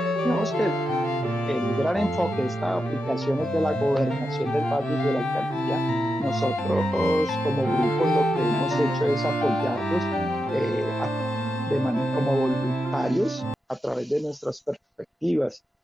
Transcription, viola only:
Already playing: A4
0.19 G4
0.54 F4
1.24 A4
1.61 G4
1.79 F4
7.64 F4
8.00 G4
8.35 F4
8.53 E4
8.71 D4
8.88 C4
9.06 D4
9.77 E4
10.12 D4
10.30 C4
10.48 F4
10.84 E4
11.03 D4
11.21 C4
11.39 A#3
11.58 C4
11.76 D4
11.94 E4
12.13 D4
12.31 C4
12.50 D4
12.67 E4
12.85 F4
13.03 E4
13.22 D4
13.40 C4

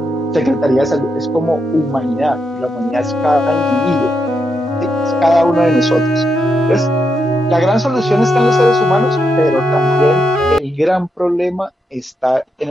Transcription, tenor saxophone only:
Already playing: B3
1.37 A#3
1.89 B3
2.93 C#4
4.27 B3
4.68 C#4
5.52 D#4
6.36 E4
6.76 C#4
7.17 D#4
7.95 F#4
9.17 E4
9.57 F#4
10.36 G#4

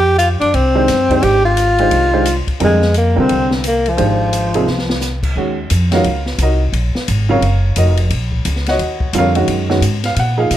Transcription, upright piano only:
0.75 D#3 G#3 D4 G4 C5
1.10 D#3 G#3 D4 G4 C5
1.79 D#3 G#3 D4 G4 C5
2.13 D#3 G#3 D4 G4 C5
2.60 D3 G3 C4 F4 A#4
3.16 D3 G3 C4 F4 A#4
3.97 D#3 G#3 D4 G4 C5
4.55 C3 F3 A#3 D#4 G#4
5.37 D#3 G#3 C#4 F#4
5.92 D#3 G#3 C#4 F4 F#4 A#4 C#5 F5
6.42 D#4 F#4 A#4 D#5
7.29 C#3 F#3 C4 F4 A#4 C#5 F5
7.78 D#4 F#4 A#4 D#5
8.69 F#4 C#5 D#5 F#5
9.14 D3 G3 C4 F4 F5
9.18 F4 A#4 C#5
9.36 D#3 G#3 C#4 F#4
9.69 D#3 G#3 C#4 F#4
10.06 F5
10.15 F5
10.19 F#5
10.37 F3 A#3 D#4 G#4 F5

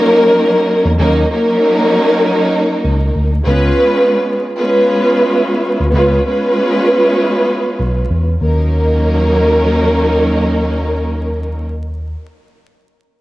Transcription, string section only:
Already playing: F#3 A#3 C#4 D#4 A#4
0.98 F#3 A#3 C#4 D#4 A#4
1.30 F#3 A#3 C#4 D#4 A#4
3.43 G#3 B3 C#4 F4 B4
4.56 G#3 B3 C#4 F4 B4
5.92 G#3 B3 C#4 F4 B4
6.24 G#3 B3 C#4 F4 B4
8.41 F#3 A#3 C#4 D#4 A#4

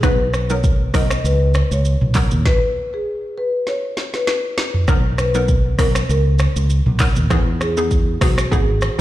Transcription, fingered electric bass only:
0.03 B1
0.94 B1
1.24 C#2
1.71 C#2
2.02 B1
2.32 D#2
4.88 B1
5.79 B1
6.09 C#2
6.56 C#2
6.87 B1
7.17 D#2
7.30 E2
8.21 B1
8.52 G#1

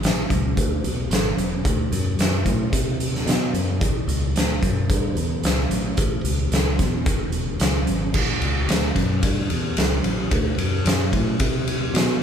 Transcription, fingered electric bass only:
0.03 A1
0.30 C#2
0.57 D2
0.84 B1
1.10 G#1
1.37 E1
1.65 D2
1.92 F#2
2.19 F#2
2.46 A2
2.73 C3
3.26 B2
3.53 F#2
3.81 A1
4.07 C#2
4.35 D2
4.63 F#2
4.90 G2
5.15 E2
5.43 C#2
5.70 A1
5.98 A1
6.24 C#2
6.52 C#2
6.79 E2
7.06 E1
7.60 C#2
7.88 G#1
8.14 A1
8.42 C#2
8.69 D2
8.96 F#2
9.23 G2
9.51 E2
9.78 C#2
10.04 A1
10.32 D2
10.58 F#2
10.86 F#2
11.13 A2
11.40 C3
11.94 B2

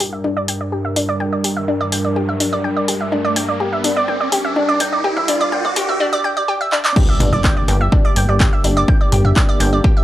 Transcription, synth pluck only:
0.00 G4
0.13 E5
0.24 D4
0.37 D5
0.48 G5
0.61 D5
0.72 G4
0.85 E5
0.96 D4
1.09 D5
1.20 G5
1.33 D5
1.44 G4
1.57 E5
1.68 D4
1.81 D5
1.92 G5
2.05 D5
2.16 G4
2.29 E5
2.40 D4
2.53 D5
2.64 G5
2.77 D5
2.88 G4
3.01 E5
3.12 D4
3.25 D5
3.36 G5
3.49 D5
3.60 G4
3.73 E5
3.84 D4
3.97 D5
4.08 G5
4.21 D5
4.32 G4
4.45 E5
4.56 D4
4.69 D5
4.80 G5
4.93 D5
5.04 G4
5.17 E5
5.28 D4
5.41 D5
5.52 G5
5.65 D5
5.76 G4
5.89 E5
6.00 D4
6.13 D5
6.24 G5
6.37 D5
6.48 G4
6.61 E5
6.72 D4
6.85 D5
6.96 G4
7.09 E5
7.20 D4
7.33 D5
7.44 G5
7.57 D5
7.68 G4
7.81 E5
7.92 D4
8.05 D5
8.16 G5
8.29 D5
8.40 G4
8.53 E5
8.64 D4
8.77 D5
8.88 G5
9.01 D5
9.12 G4
9.25 E5
9.36 D4
9.49 D5
9.60 G5
9.73 D5
9.84 G4
9.97 E5

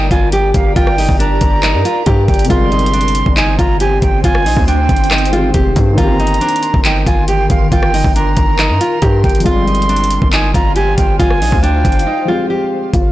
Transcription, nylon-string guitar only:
0.11 F4
0.33 G4
0.76 F4
0.98 D#4
1.19 D4
1.63 D#4
1.85 F4
2.06 G4
2.50 F4
2.72 D#4
2.93 D4
3.36 D#4
3.59 F4
3.81 G4
4.24 F4
4.46 D#4
4.68 D4
5.11 D#4
5.33 F4
5.54 G4
5.98 F4
6.20 D#4
6.41 D4
6.85 D#4
7.06 F4
7.28 G4
7.72 F4
7.94 D#4
8.16 D4
8.59 D#4
8.81 F4
9.02 G4
9.46 F4
9.67 D#4
9.89 D4
10.33 D#4
10.55 F4
10.76 G4
11.19 F4
11.42 D#4
11.63 D4
12.07 D#4
12.28 F4
12.50 G4
12.94 F4

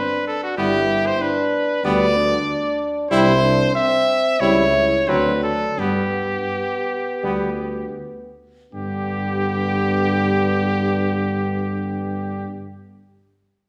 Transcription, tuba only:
0.58 G1
1.85 D2
3.11 C2
4.41 C#2
5.08 D2
5.78 G2
7.24 D2
8.74 G2

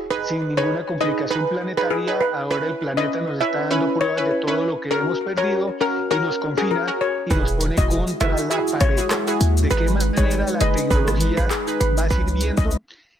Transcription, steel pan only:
0.10 B4
0.57 C#5
1.01 D#5
1.31 B4
1.77 B4
1.90 G#4
2.21 B4
2.51 B4
2.97 D#5
3.41 E5
4.01 C#5
4.91 A#4
5.37 C#5
5.81 A#4
6.11 A#4
6.58 G#4
6.71 A#4
7.01 C#5
7.31 B4
7.78 D#5
8.21 E5
8.81 C#5
9.71 B4
10.17 C#5
10.61 D#5
10.91 B4
11.37 B4
11.51 G#4
11.80 B4
12.10 B4
12.58 D#5

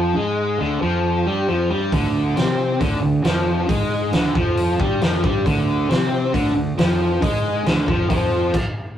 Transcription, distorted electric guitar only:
Already playing: F3
0.16 G#3
0.59 D3
0.82 F3
1.26 G3
1.48 F3
1.70 G3
1.92 D3
2.36 C4
2.80 D3
3.02 D3
3.25 F3
3.68 G#3
4.13 D3
4.35 F3
4.79 G3
5.01 F3
5.23 G3
5.45 D3
5.89 C4
6.33 D3
6.55 D3
6.78 F3
7.22 G#3
7.66 D3
7.89 F3
8.09 F3

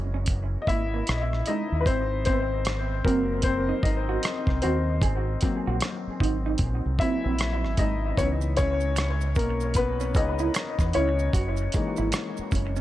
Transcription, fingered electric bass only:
Already playing: F#1
0.68 G#1
1.09 A#1
1.72 D#2
1.87 G#1
3.06 F#1
3.84 G#1
4.48 C2
4.64 D#2
5.03 G#1
5.67 A#1
6.07 muted fingered electric bass stroke
6.21 G#1
6.60 A#1
6.86 C2
7.25 A#1
7.65 G#1
7.79 G#1
8.19 C#2
9.37 B1
10.16 C#2
10.80 E2
10.96 C#2
11.35 F#1
11.99 G#1
12.39 muted fingered electric bass stroke
12.53 F#1

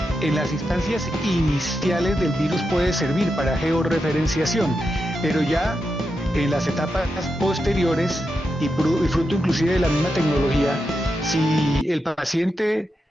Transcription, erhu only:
Already playing: E5
0.11 C5
0.27 C5
0.62 B4
0.96 C5
1.67 C5
1.85 D5
2.00 E5
2.53 G5
2.70 E5
2.88 E5
4.46 F5
4.64 A5
4.81 G5
5.15 F5
5.31 F5
5.66 D5
5.83 D5
6.10 A#4
6.18 C5
6.52 D5
7.23 F5
7.42 A5
7.59 F5
7.93 E5
8.28 D5
8.45 C5
9.85 D5
10.01 C5
10.18 E5
10.35 D5
10.52 E5
10.87 E5
11.21 G5
11.39 A5

